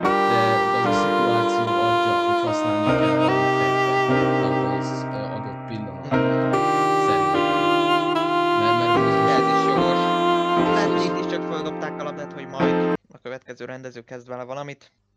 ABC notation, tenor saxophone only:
X:1
M:4/4
L:1/8
Q:"Swing 16ths" 1/4=74
K:Gm
V:1 name="Tenor saxophone"
G2 F2 F2 E2 | G4 z4 | G2 F2 F2 G2 | F4 z4 |]